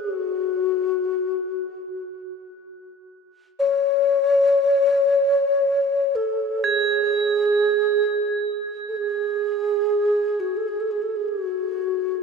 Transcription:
Already playing: F#6
0.00 F#4
3.59 C#5
6.15 A4
6.63 G#4 G#6
8.88 A4
8.96 G#4
10.39 F#4
10.56 A4
10.68 G#4
10.80 A4
10.91 G#4
11.02 A4
11.16 G#4
11.28 F#4

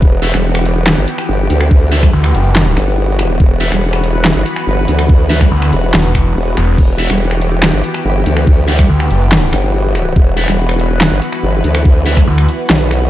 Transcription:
Already playing: E3 B3 F#4
0.02 E1 G4, kick
0.23 G3 F#4 E5, closed hi-hat
0.34 E1, finger snap, closed hi-hat
0.55 finger snap
0.65 open hi-hat
0.87 snare, clap
0.97 G1
1.08 closed hi-hat
1.18 finger snap
1.29 G1
1.50 D2, open hi-hat
1.61 finger snap
1.71 kick
1.92 G3 F#4 E5, closed hi-hat
2.03 finger snap, kick, closed hi-hat
2.13 D2
2.24 finger snap
2.34 F#1, open hi-hat
2.56 snare, clap
2.77 G1, finger snap, closed hi-hat
3.19 finger snap, open hi-hat
3.40 E1 B4, kick
3.61 G3 F#4 E5, closed hi-hat
3.72 E1, finger snap, closed hi-hat
3.93 finger snap
4.04 open hi-hat
4.25 snare, clap
4.35 G1
4.46 closed hi-hat
4.56 finger snap
4.67 G1
4.88 D2, open hi-hat
4.99 finger snap
5.09 kick
5.30 G3 F#4 E5, snare, closed hi-hat
5.41 finger snap, kick, closed hi-hat
5.52 D2
5.62 finger snap
5.73 E1, open hi-hat
5.94 E1, snare, clap
6.15 finger snap, kick, closed hi-hat
6.36 E1
6.57 E1, finger snap, open hi-hat
6.78 E1 G4, kick, crash
6.99 G3 F#4 E5, closed hi-hat
7.10 E1, finger snap, closed hi-hat
7.31 finger snap
7.42 open hi-hat
7.63 snare, clap
7.73 G1
7.84 closed hi-hat
7.94 finger snap
8.05 G1
8.26 D2, open hi-hat
8.37 finger snap
8.47 kick
8.68 G3 F#4 E5, closed hi-hat
8.79 finger snap, kick, closed hi-hat
8.89 D2
9.00 finger snap
9.11 F#1, open hi-hat
9.32 snare, clap
9.53 G1, finger snap, closed hi-hat
9.95 finger snap, open hi-hat
10.16 E1 B4, kick
10.37 G3 F#4 E5, closed hi-hat
10.48 E1, finger snap, closed hi-hat
10.69 finger snap
10.80 open hi-hat
11.01 snare, clap
11.11 G1
11.22 closed hi-hat
11.32 finger snap
11.43 G1
11.64 D2, open hi-hat
11.75 finger snap
11.85 kick
12.06 G3 F#4 E5, closed hi-hat
12.17 finger snap, kick, closed hi-hat
12.28 D2
12.38 finger snap
12.49 open hi-hat
12.70 B1, snare, clap
12.91 finger snap, closed hi-hat

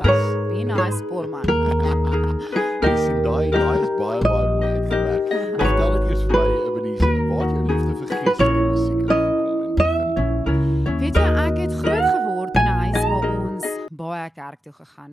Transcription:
0.04 G#2 D#4 G#4 A#4 B4
0.08 C#5
0.75 D#4 G#4 B4
1.44 D#2
1.48 A#4
1.84 D#4 G#4
2.12 D#4 G#4 A#4
2.52 D#4 G#4 B4
2.82 D#2 D#4 G4 A#4 D#5
2.86 G4
3.52 D#4 G4 A#4 D#5
4.21 A#1 D#5
4.61 D#4 G4 D#5
4.90 D#4 G4 A#4 D#5
5.31 D#4 G#4 D#5
5.59 G#1 D#4 F#4 G#4 B4
5.65 C#5
6.29 D#4 F#4 G#4
6.34 B4
7.00 D#2 B4
7.13 A#4
7.40 D#4 F#4
7.69 D#4 F#4 G#4
8.10 D#4 F#4 G#4 B4
8.26 B4
8.39 A#1 C#4 E4 A#4 C#5
9.08 C#4 E4 A#4 C#5 D#5
9.77 E2 E5
10.16 A#1 C#4 E4 C#5
10.46 C#2 C#4 E4 A#4 C#5
10.86 D#2 C#4 E4 C#5
11.15 D#2 D#4 F#4 G#4 A#4 D#5
11.84 D#4 G#4 A#4 D#5 F#5
12.54 A#1 G#5
12.94 D#4 G#4 D#5 A#5
13.22 D#4 G#4 A#4 D#5
13.63 D#4 G#4 D#5

